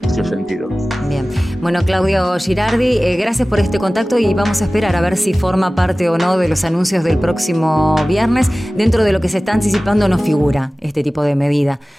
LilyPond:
<<
  \new Staff \with { instrumentName = "FM electric piano" } { \time 4/4 \key gis \phrygian \tempo 4 = 68 <gis b dis' fis'>8. <gis b dis' fis'>16 r2. | <a cis' dis' gis'>8. <a cis' dis' gis'>16 r2. | <gis b dis' fis'>8. <gis b dis' fis'>16 r4. r16 <gis b dis' gis'>8. <gis b dis' gis'>8 | }
  \new Staff \with { instrumentName = "Fingered electric bass" } { \clef bass \time 4/4 \key gis \phrygian gis,,16 r8 gis,,8. fis,,16 r16 fis,16 dis,16 r16 gis,,8 gis,,16 r16 b,,16 | fis,,16 r8 fis,,8. dis,16 r16 b,,16 r16 fis,16 r8 fis,,16 r8 | gis,,16 r8 gis,,8. fis,,16 r16 fis,16 dis,16 r16 gis,,8 gis,,16 r16 b,,16 | }
  \new DrumStaff \with { instrumentName = "Drums" } \drummode { \time 4/4 <hh bd>8 hh8 <hc hh>8 <hc hh bd>8 <hh bd>8 hh8 <hc hh>16 hh16 hh8 | <hh bd>8 hh8 <hc hh>8 <hh bd>8 <hh bd>8 <hh bd>8 <hc hh>16 hh16 hh8 | <hh bd>8 hh8 <hc hh>8 <hc hh bd>8 <hh bd>8 hh8 <hc hh>16 hh16 hh8 | }
>>